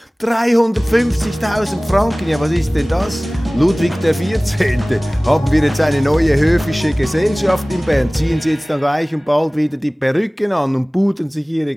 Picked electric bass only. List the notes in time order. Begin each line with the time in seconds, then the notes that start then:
0.76 D#2
1.55 D#2
3.34 D#2
3.45 A#1
3.79 F#2
4.35 G#1
5.13 G#1
6.92 G#1
7.03 D#2
7.37 C#2
7.70 C#2
7.93 D#2
8.15 D#2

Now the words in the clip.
350.000 Franken, ja was ist denn das? Ludwig der 14. Haben wir jetzt eine neue höfische Gesellschaft in Bern? Ziehen Sie jetzt dann gleich und bald wieder die Perücken an und pudern sich ihre